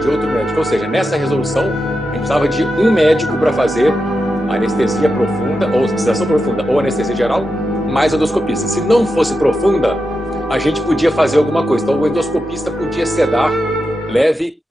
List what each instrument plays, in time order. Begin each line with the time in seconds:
Already playing: synth drone G#1 G#2, ambient pad E4 B4 F#5, shakuhachi A4
0.10 ambient pad G5
0.93 bronze metallophone C#3
1.51 shakuhachi B4
2.11 shakuhachi B4
3.29 bronze metallophone B3, shakuhachi G4
3.88 bronze metallophone G3
4.47 shakuhachi A4
5.63 shakuhachi A4
6.83 shakuhachi G4
12.16 bronze metallophone E4
12.69 shakuhachi B4
12.78 shakuhachi A4
13.99 shakuhachi A#4
14.11 shakuhachi B4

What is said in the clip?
de outro médico. Ou seja, nessa resolução, a gente precisava de um médico para fazer anestesia profunda, ou sedação profunda, ou anestesia geral, mais endoscopista. Se não fosse profunda, a gente podia fazer alguma coisa. Então, o endoscopista podia sedar leve